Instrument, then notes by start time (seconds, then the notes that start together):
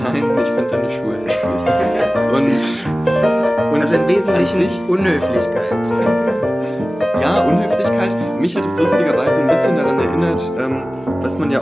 upright piano
0.01 A#2
0.22 A#4
0.30 C5
0.37 A#3 D4 F4 A#4 D5
0.57 A4 C5
0.72 C3 A#4 D5
1.07 A3 D#4 F4
1.28 C5 D#5
1.43 F2
1.66 C5 F5
1.80 A3 D#4 F#4
2.01 C5 D#5
2.15 A#2 A#4 D5
2.51 A#3 D4 F4
2.85 D#2
3.07 C5
3.16 D5
3.23 A#3 G4 A#4 D#5
3.43 A#4 D5
3.57 A#2 A#4 D#5
3.92 A#3 G4 C5
4.15 G4 A#4
4.27 F2 A#4 D5
4.64 F3 A#3 F4
4.99 F2
5.22 C5 D#5
5.35 F3 A3 F4 A#4 D5
5.56 A4 C5
5.71 A#2 F4 A4
5.91 A#4
5.99 C5
6.05 F3 A#3 F4 A#4 D5
6.27 A4 C5
6.43 C3 A#4 D5
6.79 F3 A3 D#4
7.00 C5 D#5
7.14 F2
7.36 C5 F5
7.50 F3 A3 D#4
7.70 C5 D#5
7.84 A#2 A#4 D5
8.21 F3 A#3 D4
8.56 G2
8.78 B4
8.85 C5
8.92 F3 B3 D4 B4 D5
9.13 A4 C5
9.26 C3 A#4 D5
9.49 C5 E5
9.63 G3 A#3 C4 G4 C5
9.84 G4 A#4
9.98 F2 F4 A4
10.34 F3 A3 C4
10.71 C2
11.07 F#1 F#2
11.42 A#2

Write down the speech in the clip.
nein, ich finde deine Schuhe hässlich. Und, und Also im Wesentlichen sich, Unhöflichkeit. Ja, Unhöflichkeit. Mich hat es lustigerweise ein bisschen daran erinnert, ähm, was man ja